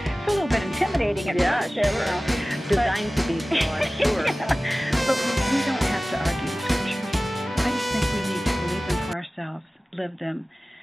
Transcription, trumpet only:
0.09 F4
0.32 D4
4.96 C5
5.41 B4
5.74 A4
5.84 F#4
6.29 G4
6.62 B4
7.04 G4
7.15 A4
7.47 B4
7.59 B4
8.47 B4
8.92 A4

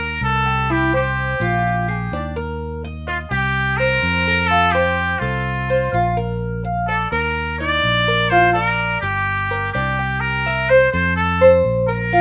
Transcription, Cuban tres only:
0.00 A#4
0.46 G4
0.70 E4
0.94 C5
1.41 F4
1.88 G#4
2.13 D4
2.36 A#4
2.84 D#5
3.08 D#5
3.31 G4
3.80 C5
4.28 A4
4.50 F4
4.75 C5
5.22 A4
5.70 C5
5.94 F4
6.17 A#4
6.65 F5
6.89 D5
7.12 A#4
7.60 D#4
8.08 A#4
8.31 F4
8.55 D5
9.03 G4
9.51 A#4
9.75 D4
9.99 G4
10.46 E5
10.70 C5
10.93 A4
11.41 C5
11.89 A#4
12.13 F4

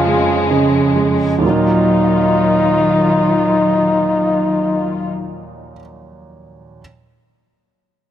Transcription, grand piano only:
Already playing: F2 C#3 F3
0.06 G#3
0.50 C#3
0.96 G#3
1.38 D#2
1.42 A#2
1.46 F#3
1.50 A#3

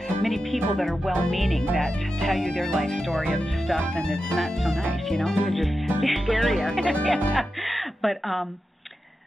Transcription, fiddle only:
Already playing: C5
0.10 B4
0.24 B4
1.16 B4
1.30 G#4
1.42 A4
1.56 B4
1.69 C5
1.82 E5
1.94 D5
2.08 D#5
2.19 E5
2.34 F5
2.45 G5
2.61 A5
2.73 F5
2.87 G5
3.00 E5
3.14 C5
3.26 B4
3.41 D5
3.53 E5
3.67 F5
3.79 G5
3.92 G#5
4.05 A5
4.19 B5
4.32 G5
4.46 E5
4.58 F5
4.73 E5
4.85 D5
4.99 C#5
5.12 B4
5.25 G4
6.43 A#4
6.57 B4
6.83 C#5
6.96 D5
7.22 D5

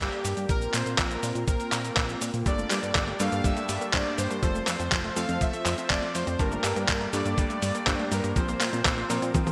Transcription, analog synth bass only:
0.00 G1
0.25 G2
0.37 G2
0.49 A#1
0.74 A#2
0.86 A#2
0.98 A#1
1.23 A#2
1.35 A#2
1.48 A#1
1.72 A#2
1.97 A#1
2.22 A#2
2.34 A#2
2.46 G1
2.71 G2
2.83 G2
2.95 G1
3.20 G2
3.32 G2
3.44 G1
3.69 G2
3.94 G1
4.18 G2
4.31 G2
4.43 F1
4.67 F2
4.80 F2
4.92 F1
5.17 F2
5.29 F2
5.41 F1
5.66 F2
5.90 F1
6.15 F2
6.27 F2
6.39 G1
6.64 G2
6.76 G2
6.89 G1
7.13 G2
7.25 G2
7.38 G1
7.62 G2
7.87 G1
8.12 G2
8.24 G2
8.36 A#1
8.61 A#2
8.73 A#2
8.85 A#1
9.10 A#2
9.22 A#2
9.35 A#1

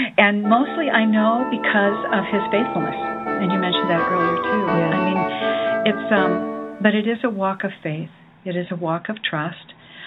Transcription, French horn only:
0.45 A3
0.68 A3
0.92 A3
1.15 A3
1.39 A3
1.62 A3
1.86 A3
2.09 A3
2.33 A3
2.56 A3
2.79 A3
3.02 A3
3.26 A3
3.50 A3
3.73 A3
3.97 B3
4.20 B3
4.44 B3
4.68 A3
4.92 A3
5.17 A3
5.41 A3
5.66 A3
5.92 A3
6.17 A3

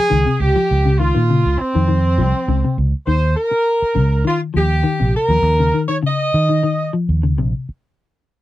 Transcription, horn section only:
Already playing: G#4
0.40 G4
0.98 F4
1.59 C4
3.06 C5
3.36 A#4
4.27 F4
4.57 G4
5.15 A#4
5.88 C#5
6.07 D#5

